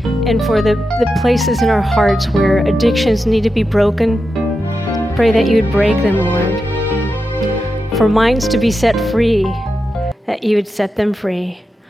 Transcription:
0.04 fingered electric bass A#1, tine electric piano D#3 G#3 C4 A#4
0.39 tine electric piano D5
0.54 fingered electric bass G#1, tine electric piano D#5
0.91 tine electric piano F5
1.05 fingered electric bass D#2, tine electric piano G#5
1.33 tine electric piano D#3 G#3 C4
1.41 tine electric piano A#5
1.55 fingered electric bass D2, tine electric piano G5
1.84 fingered electric bass C#2
1.92 tine electric piano F5
2.06 fingered electric bass C2, tine electric piano D#5
2.34 tine electric piano D#3 F3 A#3 D4 D5
2.57 fingered electric bass D2
2.85 fingered electric bass D#2, tine electric piano C5
3.07 fingered electric bass A#1
3.35 fingered electric bass G1
3.58 fingered electric bass G#1
3.86 fingered electric bass E2
4.08 fingered electric bass D#2, tine electric piano D#3
4.36 tine electric piano A#3 D#4 G4 D5
4.59 fingered electric bass G2, string section A#3 D4 F4
4.87 fingered electric bass D2, tine electric piano A#3 D#4 G4 F5
5.10 fingered electric bass D#2, tine electric piano D#3, string section A#3 C#4 G4
5.38 tine electric piano G3 C#4 F4 C5
5.60 fingered electric bass C#2, string section C#4 G4 A#4
5.89 tine electric piano G3 C#4 F4 C#5
6.10 fingered electric bass G#1, tine electric piano G#2, string section D#4 G4 C5
6.40 tine electric piano G#3 D#4 G4 C5, string section A#4
6.61 fingered electric bass G1, string section D#4 G4 A#4
6.90 fingered electric bass C2, tine electric piano G#3 D#4 G4 A#4
7.12 fingered electric bass G#1, string section D#4 G4 C5
7.41 tine electric piano G#3 D#4 G4 A#4
7.64 fingered electric bass G1
7.92 fingered electric bass A1, tine electric piano G#3 D#4 G4 A#4
8.14 fingered electric bass G#1, tine electric piano G#2
8.42 tine electric piano G#3 D#4 F4 C5
8.65 fingered electric bass A#1
8.93 tine electric piano G#3 D#4 F4 C5
9.16 fingered electric bass G#1
9.44 tine electric piano G5 C6
9.66 fingered electric bass C2, tine electric piano D#5 G#5
9.94 fingered electric bass B1, tine electric piano C5 F5

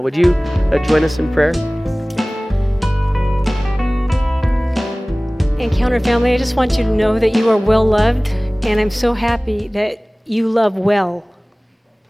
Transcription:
0.24 upright bass B1, upright piano D3, clean electric guitar E4, kick, closed hi-hat
0.44 snare
0.55 upright piano F#3, kick
0.77 clean electric guitar F#4
0.88 snare, closed hi-hat
1.18 upright piano B3
1.53 upright bass A1, upright piano E4, closed hi-hat
1.85 upright bass A1, upright piano C4
2.16 upright piano A3, clean electric guitar A4, snare, closed hi-hat
2.50 upright bass F#1, upright piano G3
2.82 upright bass G1, upright piano D3, clean electric guitar B4, closed hi-hat
3.15 upright piano F#3, clean electric guitar B4
3.46 clean electric guitar A4, snare, closed hi-hat
3.65 clean electric guitar G4
3.79 upright piano B3, clean electric guitar F#4
4.10 upright bass C2, upright piano C4, clean electric guitar E4, kick, closed hi-hat
4.43 upright bass C2, upright piano B3, clean electric guitar E4, kick
4.75 upright piano G3, snare, closed hi-hat
5.08 upright bass A1, upright piano E3
5.40 upright bass B1, upright piano D3, kick, closed hi-hat
5.60 snare
5.71 upright piano F#3, kick
6.04 snare, closed hi-hat
6.34 upright piano B3
6.69 upright bass A1, upright piano E4, closed hi-hat
7.01 upright bass A1, upright piano C4
7.32 upright piano A3, snare, closed hi-hat
7.66 upright bass F#1, upright piano G3
7.98 upright bass G1, upright piano D3, closed hi-hat
8.31 upright piano F#3
8.62 snare, closed hi-hat
8.95 upright piano B3
9.28 upright bass C2, upright piano C4, kick, closed hi-hat
9.59 upright bass C2, upright piano B3, kick, closed hi-hat
9.91 upright piano G3, closed hi-hat
10.24 upright bass B1, upright piano E3
10.45 snare

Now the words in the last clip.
Would you uh, join us in prayer? Encounter family, I just want you to know that you are well loved, and I'm so happy that you love well.